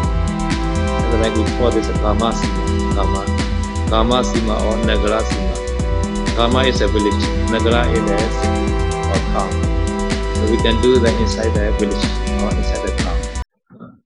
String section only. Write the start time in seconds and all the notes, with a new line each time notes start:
Already playing: E3 E4
0.04 G4 C5 G5
1.95 G4 B4 B5
3.87 F#4 D5
5.79 E3 E4 G4 B5
7.72 C5 G5
9.63 E4 B4 B5
11.55 F#4 D5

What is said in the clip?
That time we call this a kama sima, kama, kama sima or nagara sima. Kama is a village. Nagara is a city or town. So we can do that inside the village or inside the town.